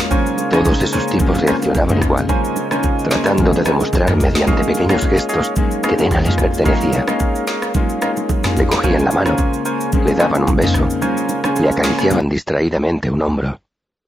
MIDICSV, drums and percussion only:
0, 0, Header, 1, 2, 480
1, 0, Start_track
1, 0, Key_signature, -5, "minor"
1, 0, Tempo, 545455
1, 97, Time_signature, 4, 2, 24, 8
1, 10741, End_track
2, 0, Start_track
2, 0, Title_t, "Drums"
2, 97, Note_on_c, 9, 36, 118
2, 97, Note_on_c, 9, 82, 70
2, 100, Note_on_c, 9, 64, 80
2, 185, Note_off_c, 9, 36, 0
2, 185, Note_off_c, 9, 82, 0
2, 188, Note_off_c, 9, 64, 0
2, 232, Note_on_c, 9, 82, 54
2, 320, Note_off_c, 9, 82, 0
2, 333, Note_on_c, 9, 61, 68
2, 336, Note_on_c, 9, 82, 84
2, 421, Note_off_c, 9, 61, 0
2, 424, Note_off_c, 9, 82, 0
2, 466, Note_on_c, 9, 37, 96
2, 469, Note_on_c, 9, 61, 71
2, 471, Note_on_c, 9, 82, 52
2, 554, Note_off_c, 9, 37, 0
2, 557, Note_off_c, 9, 61, 0
2, 559, Note_off_c, 9, 82, 0
2, 572, Note_on_c, 9, 82, 75
2, 576, Note_on_c, 9, 60, 67
2, 577, Note_on_c, 9, 36, 84
2, 660, Note_off_c, 9, 82, 0
2, 664, Note_off_c, 9, 60, 0
2, 665, Note_off_c, 9, 36, 0
2, 710, Note_on_c, 9, 82, 50
2, 798, Note_off_c, 9, 82, 0
2, 815, Note_on_c, 9, 82, 85
2, 903, Note_off_c, 9, 82, 0
2, 948, Note_on_c, 9, 82, 50
2, 1036, Note_off_c, 9, 82, 0
2, 1052, Note_on_c, 9, 82, 82
2, 1056, Note_on_c, 9, 36, 110
2, 1056, Note_on_c, 9, 64, 87
2, 1140, Note_off_c, 9, 82, 0
2, 1144, Note_off_c, 9, 36, 0
2, 1144, Note_off_c, 9, 64, 0
2, 1185, Note_on_c, 9, 82, 51
2, 1273, Note_off_c, 9, 82, 0
2, 1295, Note_on_c, 9, 82, 84
2, 1298, Note_on_c, 9, 37, 104
2, 1383, Note_off_c, 9, 82, 0
2, 1386, Note_off_c, 9, 37, 0
2, 1425, Note_on_c, 9, 82, 58
2, 1427, Note_on_c, 9, 61, 70
2, 1513, Note_off_c, 9, 82, 0
2, 1515, Note_off_c, 9, 61, 0
2, 1537, Note_on_c, 9, 36, 92
2, 1537, Note_on_c, 9, 60, 80
2, 1537, Note_on_c, 9, 64, 78
2, 1539, Note_on_c, 9, 82, 74
2, 1625, Note_off_c, 9, 36, 0
2, 1625, Note_off_c, 9, 60, 0
2, 1625, Note_off_c, 9, 64, 0
2, 1627, Note_off_c, 9, 82, 0
2, 1663, Note_on_c, 9, 82, 65
2, 1670, Note_on_c, 9, 45, 89
2, 1751, Note_off_c, 9, 82, 0
2, 1758, Note_off_c, 9, 45, 0
2, 1774, Note_on_c, 9, 37, 95
2, 1778, Note_on_c, 9, 36, 91
2, 1779, Note_on_c, 9, 82, 85
2, 1862, Note_off_c, 9, 37, 0
2, 1866, Note_off_c, 9, 36, 0
2, 1867, Note_off_c, 9, 82, 0
2, 1912, Note_on_c, 9, 82, 58
2, 2000, Note_off_c, 9, 82, 0
2, 2016, Note_on_c, 9, 36, 120
2, 2016, Note_on_c, 9, 82, 70
2, 2019, Note_on_c, 9, 64, 81
2, 2104, Note_off_c, 9, 36, 0
2, 2104, Note_off_c, 9, 82, 0
2, 2107, Note_off_c, 9, 64, 0
2, 2150, Note_on_c, 9, 82, 54
2, 2238, Note_off_c, 9, 82, 0
2, 2252, Note_on_c, 9, 61, 70
2, 2255, Note_on_c, 9, 82, 88
2, 2340, Note_off_c, 9, 61, 0
2, 2343, Note_off_c, 9, 82, 0
2, 2385, Note_on_c, 9, 37, 95
2, 2388, Note_on_c, 9, 61, 70
2, 2391, Note_on_c, 9, 82, 51
2, 2473, Note_off_c, 9, 37, 0
2, 2476, Note_off_c, 9, 61, 0
2, 2479, Note_off_c, 9, 82, 0
2, 2492, Note_on_c, 9, 82, 77
2, 2496, Note_on_c, 9, 60, 67
2, 2497, Note_on_c, 9, 36, 86
2, 2580, Note_off_c, 9, 82, 0
2, 2584, Note_off_c, 9, 60, 0
2, 2585, Note_off_c, 9, 36, 0
2, 2630, Note_on_c, 9, 82, 46
2, 2718, Note_off_c, 9, 82, 0
2, 2736, Note_on_c, 9, 82, 84
2, 2738, Note_on_c, 9, 38, 74
2, 2824, Note_off_c, 9, 82, 0
2, 2826, Note_off_c, 9, 38, 0
2, 2868, Note_on_c, 9, 37, 93
2, 2869, Note_on_c, 9, 82, 53
2, 2956, Note_off_c, 9, 37, 0
2, 2957, Note_off_c, 9, 82, 0
2, 2973, Note_on_c, 9, 82, 83
2, 2976, Note_on_c, 9, 36, 114
2, 2976, Note_on_c, 9, 64, 87
2, 3061, Note_off_c, 9, 82, 0
2, 3064, Note_off_c, 9, 36, 0
2, 3064, Note_off_c, 9, 64, 0
2, 3105, Note_on_c, 9, 82, 53
2, 3193, Note_off_c, 9, 82, 0
2, 3215, Note_on_c, 9, 82, 82
2, 3218, Note_on_c, 9, 37, 98
2, 3303, Note_off_c, 9, 82, 0
2, 3306, Note_off_c, 9, 37, 0
2, 3346, Note_on_c, 9, 82, 57
2, 3348, Note_on_c, 9, 61, 74
2, 3434, Note_off_c, 9, 82, 0
2, 3436, Note_off_c, 9, 61, 0
2, 3457, Note_on_c, 9, 36, 91
2, 3458, Note_on_c, 9, 60, 81
2, 3458, Note_on_c, 9, 64, 78
2, 3460, Note_on_c, 9, 82, 73
2, 3545, Note_off_c, 9, 36, 0
2, 3546, Note_off_c, 9, 60, 0
2, 3546, Note_off_c, 9, 64, 0
2, 3548, Note_off_c, 9, 82, 0
2, 3583, Note_on_c, 9, 82, 63
2, 3589, Note_on_c, 9, 37, 96
2, 3591, Note_on_c, 9, 45, 87
2, 3671, Note_off_c, 9, 82, 0
2, 3677, Note_off_c, 9, 37, 0
2, 3679, Note_off_c, 9, 45, 0
2, 3698, Note_on_c, 9, 36, 97
2, 3700, Note_on_c, 9, 82, 82
2, 3786, Note_off_c, 9, 36, 0
2, 3788, Note_off_c, 9, 82, 0
2, 3829, Note_on_c, 9, 38, 70
2, 3833, Note_on_c, 9, 82, 58
2, 3917, Note_off_c, 9, 38, 0
2, 3921, Note_off_c, 9, 82, 0
2, 3937, Note_on_c, 9, 36, 118
2, 3937, Note_on_c, 9, 82, 69
2, 3940, Note_on_c, 9, 64, 77
2, 4025, Note_off_c, 9, 36, 0
2, 4025, Note_off_c, 9, 82, 0
2, 4028, Note_off_c, 9, 64, 0
2, 4071, Note_on_c, 9, 82, 54
2, 4159, Note_off_c, 9, 82, 0
2, 4173, Note_on_c, 9, 61, 70
2, 4176, Note_on_c, 9, 82, 87
2, 4261, Note_off_c, 9, 61, 0
2, 4264, Note_off_c, 9, 82, 0
2, 4306, Note_on_c, 9, 37, 98
2, 4309, Note_on_c, 9, 61, 75
2, 4311, Note_on_c, 9, 82, 52
2, 4394, Note_off_c, 9, 37, 0
2, 4397, Note_off_c, 9, 61, 0
2, 4399, Note_off_c, 9, 82, 0
2, 4412, Note_on_c, 9, 82, 81
2, 4417, Note_on_c, 9, 36, 81
2, 4417, Note_on_c, 9, 60, 69
2, 4500, Note_off_c, 9, 82, 0
2, 4505, Note_off_c, 9, 36, 0
2, 4505, Note_off_c, 9, 60, 0
2, 4551, Note_on_c, 9, 82, 49
2, 4639, Note_off_c, 9, 82, 0
2, 4655, Note_on_c, 9, 82, 83
2, 4743, Note_off_c, 9, 82, 0
2, 4789, Note_on_c, 9, 82, 52
2, 4877, Note_off_c, 9, 82, 0
2, 4893, Note_on_c, 9, 82, 81
2, 4896, Note_on_c, 9, 36, 107
2, 4897, Note_on_c, 9, 64, 86
2, 4981, Note_off_c, 9, 82, 0
2, 4984, Note_off_c, 9, 36, 0
2, 4985, Note_off_c, 9, 64, 0
2, 5025, Note_on_c, 9, 82, 51
2, 5113, Note_off_c, 9, 82, 0
2, 5135, Note_on_c, 9, 82, 82
2, 5138, Note_on_c, 9, 37, 98
2, 5223, Note_off_c, 9, 82, 0
2, 5226, Note_off_c, 9, 37, 0
2, 5265, Note_on_c, 9, 82, 54
2, 5268, Note_on_c, 9, 61, 70
2, 5353, Note_off_c, 9, 82, 0
2, 5356, Note_off_c, 9, 61, 0
2, 5377, Note_on_c, 9, 36, 89
2, 5377, Note_on_c, 9, 60, 84
2, 5377, Note_on_c, 9, 64, 77
2, 5380, Note_on_c, 9, 82, 74
2, 5465, Note_off_c, 9, 36, 0
2, 5465, Note_off_c, 9, 60, 0
2, 5465, Note_off_c, 9, 64, 0
2, 5468, Note_off_c, 9, 82, 0
2, 5504, Note_on_c, 9, 82, 65
2, 5511, Note_on_c, 9, 45, 87
2, 5592, Note_off_c, 9, 82, 0
2, 5599, Note_off_c, 9, 45, 0
2, 5614, Note_on_c, 9, 37, 90
2, 5618, Note_on_c, 9, 36, 97
2, 5620, Note_on_c, 9, 82, 85
2, 5702, Note_off_c, 9, 37, 0
2, 5706, Note_off_c, 9, 36, 0
2, 5708, Note_off_c, 9, 82, 0
2, 5753, Note_on_c, 9, 82, 59
2, 5841, Note_off_c, 9, 82, 0
2, 5857, Note_on_c, 9, 36, 117
2, 5857, Note_on_c, 9, 82, 67
2, 5859, Note_on_c, 9, 64, 80
2, 5945, Note_off_c, 9, 36, 0
2, 5945, Note_off_c, 9, 82, 0
2, 5947, Note_off_c, 9, 64, 0
2, 5991, Note_on_c, 9, 82, 52
2, 6079, Note_off_c, 9, 82, 0
2, 6092, Note_on_c, 9, 61, 72
2, 6096, Note_on_c, 9, 82, 83
2, 6180, Note_off_c, 9, 61, 0
2, 6184, Note_off_c, 9, 82, 0
2, 6226, Note_on_c, 9, 37, 97
2, 6229, Note_on_c, 9, 61, 72
2, 6232, Note_on_c, 9, 82, 52
2, 6314, Note_off_c, 9, 37, 0
2, 6317, Note_off_c, 9, 61, 0
2, 6320, Note_off_c, 9, 82, 0
2, 6332, Note_on_c, 9, 82, 74
2, 6336, Note_on_c, 9, 60, 72
2, 6337, Note_on_c, 9, 36, 83
2, 6420, Note_off_c, 9, 82, 0
2, 6424, Note_off_c, 9, 60, 0
2, 6425, Note_off_c, 9, 36, 0
2, 6471, Note_on_c, 9, 82, 49
2, 6559, Note_off_c, 9, 82, 0
2, 6576, Note_on_c, 9, 82, 86
2, 6578, Note_on_c, 9, 38, 72
2, 6664, Note_off_c, 9, 82, 0
2, 6666, Note_off_c, 9, 38, 0
2, 6708, Note_on_c, 9, 37, 90
2, 6709, Note_on_c, 9, 82, 52
2, 6796, Note_off_c, 9, 37, 0
2, 6797, Note_off_c, 9, 82, 0
2, 6813, Note_on_c, 9, 82, 79
2, 6816, Note_on_c, 9, 36, 110
2, 6816, Note_on_c, 9, 64, 90
2, 6901, Note_off_c, 9, 82, 0
2, 6904, Note_off_c, 9, 36, 0
2, 6904, Note_off_c, 9, 64, 0
2, 6945, Note_on_c, 9, 82, 51
2, 7033, Note_off_c, 9, 82, 0
2, 7055, Note_on_c, 9, 82, 82
2, 7058, Note_on_c, 9, 37, 102
2, 7143, Note_off_c, 9, 82, 0
2, 7146, Note_off_c, 9, 37, 0
2, 7186, Note_on_c, 9, 82, 56
2, 7188, Note_on_c, 9, 61, 77
2, 7274, Note_off_c, 9, 82, 0
2, 7276, Note_off_c, 9, 61, 0
2, 7297, Note_on_c, 9, 36, 90
2, 7298, Note_on_c, 9, 60, 77
2, 7298, Note_on_c, 9, 64, 80
2, 7300, Note_on_c, 9, 82, 76
2, 7385, Note_off_c, 9, 36, 0
2, 7386, Note_off_c, 9, 60, 0
2, 7386, Note_off_c, 9, 64, 0
2, 7388, Note_off_c, 9, 82, 0
2, 7423, Note_on_c, 9, 82, 67
2, 7429, Note_on_c, 9, 37, 99
2, 7429, Note_on_c, 9, 38, 70
2, 7430, Note_on_c, 9, 45, 86
2, 7511, Note_off_c, 9, 82, 0
2, 7517, Note_off_c, 9, 37, 0
2, 7517, Note_off_c, 9, 38, 0
2, 7518, Note_off_c, 9, 45, 0
2, 7538, Note_on_c, 9, 36, 96
2, 7540, Note_on_c, 9, 82, 84
2, 7626, Note_off_c, 9, 36, 0
2, 7628, Note_off_c, 9, 82, 0
2, 7669, Note_on_c, 9, 38, 72
2, 7673, Note_on_c, 9, 82, 57
2, 7757, Note_off_c, 9, 38, 0
2, 7761, Note_off_c, 9, 82, 0
2, 7776, Note_on_c, 9, 82, 70
2, 7777, Note_on_c, 9, 36, 123
2, 7779, Note_on_c, 9, 64, 76
2, 7864, Note_off_c, 9, 82, 0
2, 7865, Note_off_c, 9, 36, 0
2, 7867, Note_off_c, 9, 64, 0
2, 7911, Note_on_c, 9, 82, 51
2, 7999, Note_off_c, 9, 82, 0
2, 8012, Note_on_c, 9, 61, 68
2, 8015, Note_on_c, 9, 82, 88
2, 8100, Note_off_c, 9, 61, 0
2, 8103, Note_off_c, 9, 82, 0
2, 8146, Note_on_c, 9, 37, 92
2, 8150, Note_on_c, 9, 61, 71
2, 8151, Note_on_c, 9, 82, 53
2, 8234, Note_off_c, 9, 37, 0
2, 8238, Note_off_c, 9, 61, 0
2, 8239, Note_off_c, 9, 82, 0
2, 8252, Note_on_c, 9, 82, 80
2, 8257, Note_on_c, 9, 36, 84
2, 8259, Note_on_c, 9, 60, 71
2, 8340, Note_off_c, 9, 82, 0
2, 8345, Note_off_c, 9, 36, 0
2, 8347, Note_off_c, 9, 60, 0
2, 8390, Note_on_c, 9, 82, 51
2, 8478, Note_off_c, 9, 82, 0
2, 8496, Note_on_c, 9, 82, 87
2, 8584, Note_off_c, 9, 82, 0
2, 8628, Note_on_c, 9, 82, 52
2, 8716, Note_off_c, 9, 82, 0
2, 8733, Note_on_c, 9, 82, 79
2, 8736, Note_on_c, 9, 36, 113
2, 8737, Note_on_c, 9, 64, 87
2, 8821, Note_off_c, 9, 82, 0
2, 8824, Note_off_c, 9, 36, 0
2, 8825, Note_off_c, 9, 64, 0
2, 8865, Note_on_c, 9, 82, 50
2, 8953, Note_off_c, 9, 82, 0
2, 8975, Note_on_c, 9, 82, 84
2, 8978, Note_on_c, 9, 37, 100
2, 9063, Note_off_c, 9, 82, 0
2, 9066, Note_off_c, 9, 37, 0
2, 9106, Note_on_c, 9, 82, 54
2, 9109, Note_on_c, 9, 61, 73
2, 9194, Note_off_c, 9, 82, 0
2, 9197, Note_off_c, 9, 61, 0
2, 9217, Note_on_c, 9, 36, 95
2, 9218, Note_on_c, 9, 60, 84
2, 9218, Note_on_c, 9, 64, 78
2, 9220, Note_on_c, 9, 82, 77
2, 9305, Note_off_c, 9, 36, 0
2, 9306, Note_off_c, 9, 60, 0
2, 9306, Note_off_c, 9, 64, 0
2, 9308, Note_off_c, 9, 82, 0
2, 9343, Note_on_c, 9, 82, 65
2, 9351, Note_on_c, 9, 45, 82
2, 9431, Note_off_c, 9, 82, 0
2, 9439, Note_off_c, 9, 45, 0
2, 9454, Note_on_c, 9, 37, 90
2, 9458, Note_on_c, 9, 36, 95
2, 9460, Note_on_c, 9, 82, 82
2, 9542, Note_off_c, 9, 37, 0
2, 9546, Note_off_c, 9, 36, 0
2, 9548, Note_off_c, 9, 82, 0
2, 9593, Note_on_c, 9, 82, 60
2, 9681, Note_off_c, 9, 82, 0
2, 9697, Note_on_c, 9, 82, 68
2, 9699, Note_on_c, 9, 64, 77
2, 9785, Note_off_c, 9, 82, 0
2, 9787, Note_off_c, 9, 64, 0
2, 9832, Note_on_c, 9, 82, 54
2, 9920, Note_off_c, 9, 82, 0
2, 9932, Note_on_c, 9, 61, 70
2, 9935, Note_on_c, 9, 82, 88
2, 10020, Note_off_c, 9, 61, 0
2, 10023, Note_off_c, 9, 82, 0
2, 10066, Note_on_c, 9, 37, 97
2, 10069, Note_on_c, 9, 61, 72
2, 10071, Note_on_c, 9, 82, 52
2, 10154, Note_off_c, 9, 37, 0
2, 10157, Note_off_c, 9, 61, 0
2, 10159, Note_off_c, 9, 82, 0
2, 10172, Note_on_c, 9, 82, 74
2, 10177, Note_on_c, 9, 60, 68
2, 10260, Note_off_c, 9, 82, 0
2, 10265, Note_off_c, 9, 60, 0
2, 10310, Note_on_c, 9, 82, 47
2, 10398, Note_off_c, 9, 82, 0
2, 10415, Note_on_c, 9, 82, 86
2, 10417, Note_on_c, 9, 38, 73
2, 10503, Note_off_c, 9, 82, 0
2, 10505, Note_off_c, 9, 38, 0
2, 10547, Note_on_c, 9, 37, 94
2, 10548, Note_on_c, 9, 82, 51
2, 10635, Note_off_c, 9, 37, 0
2, 10636, Note_off_c, 9, 82, 0
2, 10653, Note_on_c, 9, 82, 84
2, 10657, Note_on_c, 9, 64, 84
2, 10741, Note_off_c, 9, 64, 0
2, 10741, Note_off_c, 9, 82, 0
2, 10741, End_track
0, 0, End_of_file